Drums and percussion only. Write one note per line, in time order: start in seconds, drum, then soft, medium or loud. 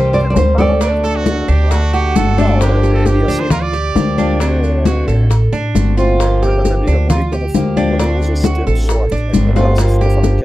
0.14 high bongo soft
0.14 high conga soft
0.14 maracas soft
0.36 high bongo soft
0.36 low bongo medium
0.36 high conga medium
0.36 maracas medium
0.58 high conga medium
0.58 maracas soft
0.81 high bongo medium
0.81 high conga soft
0.81 maracas medium
1.04 high bongo soft
1.04 high conga soft
1.04 maracas soft
1.26 high bongo medium
1.26 high conga loud
1.26 maracas medium
1.48 high bongo soft
1.48 high conga soft
1.48 maracas soft
1.71 high bongo medium
1.71 high conga soft
1.71 maracas medium
1.93 high bongo soft
1.93 high conga soft
1.93 maracas soft
2.16 high bongo soft
2.16 low bongo medium
2.16 high conga medium
2.16 maracas medium
2.38 high bongo medium
2.38 high conga medium
2.38 maracas soft
2.61 high bongo medium
2.61 high conga soft
2.61 maracas medium
2.83 high bongo soft
2.83 high conga soft
2.83 maracas soft
3.06 high bongo medium
3.06 high conga medium
3.06 maracas medium
3.28 high bongo soft
3.28 high conga soft
3.28 maracas soft
3.50 high bongo medium
3.50 high conga soft
3.50 low conga medium
3.50 maracas medium
3.73 high bongo soft
3.73 high conga soft
3.73 maracas soft
3.96 high bongo soft
3.96 low bongo medium
3.96 high conga medium
3.96 maracas medium
4.18 high conga medium
4.18 maracas soft
4.40 high bongo medium
4.40 high conga soft
4.40 maracas medium
4.63 high bongo soft
4.63 high conga soft
4.63 maracas soft
4.85 high bongo medium
4.85 high conga medium
4.85 maracas medium
5.08 high bongo soft
5.08 high conga soft
5.08 maracas soft
5.30 high bongo medium
5.30 high conga soft
5.30 maracas medium
5.53 high bongo soft
5.53 high conga soft
5.53 maracas soft
5.75 high bongo soft
5.75 low bongo medium
5.75 high conga medium
5.75 maracas medium
5.98 maracas soft
6.20 high bongo medium
6.20 high conga soft
6.20 maracas medium
6.42 high bongo soft
6.42 high conga soft
6.42 maracas soft
6.65 high bongo medium
6.65 high conga medium
6.65 maracas medium
6.87 high bongo soft
6.87 high conga soft
6.87 maracas soft
7.10 high bongo medium
7.10 high conga soft
7.10 low conga medium
7.10 maracas medium
7.32 high bongo soft
7.32 high conga soft
7.32 maracas soft
7.54 high bongo soft
7.54 low bongo medium
7.54 high conga medium
7.54 maracas medium
7.77 high conga medium
7.77 maracas soft
8.00 high bongo medium
8.00 high conga soft
8.00 maracas medium
8.22 high bongo soft
8.22 high conga soft
8.22 maracas soft
8.44 high bongo medium
8.44 high conga loud
8.44 maracas medium
8.66 high bongo soft
8.66 high conga soft
8.66 maracas soft
8.89 high bongo medium
8.89 high conga soft
8.89 maracas medium
9.11 high bongo soft
9.11 high conga soft
9.11 maracas soft
9.33 high bongo soft
9.33 low bongo medium
9.33 high conga medium
9.33 maracas medium
9.56 high bongo medium
9.56 maracas soft
9.78 high bongo medium
9.78 high conga soft
9.78 maracas medium
10.01 high bongo soft
10.01 high conga soft
10.01 maracas soft
10.23 high bongo medium
10.23 high conga medium
10.23 maracas medium